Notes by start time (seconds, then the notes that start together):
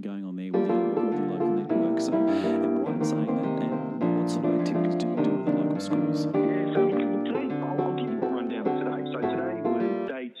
0.54 G3 A#3 F4 A4
0.69 A#3 F4 A4
0.96 A#3 F4 A4
1.12 D3
1.40 A#3 F4 A4
1.69 C3 G3 A#3 E4
2.12 G3 A#3 E4
2.28 G2
2.43 G3 A#3 E4
2.86 F2 D#3 A#3 C4
3.00 D#3 A#3 C4
3.27 D#3 A#3 C4
3.43 C3
3.71 D#3 A#3 C4
4.01 A#2 F3 A3 D4
4.43 F3 A3 D4
4.59 F2
4.74 F3 A3 D4
5.17 C3 D#3 A#3 D4
5.46 D#3 A#3 D4
5.75 G2
5.90 D#3 A#3 D4
6.34 D#3 A#3 D4 G4
6.76 A#3 D4 G4
6.92 A#2 A#3 D4 G4
7.34 C4 F#4 A4
7.50 D3
7.78 C4 F#4 A4
8.07 A2
8.22 C4 F#4 A4
8.65 D3 C4 F#4 A4
9.22 A2 C4 F#4 A4
9.64 A#3 F4 A4
9.80 G3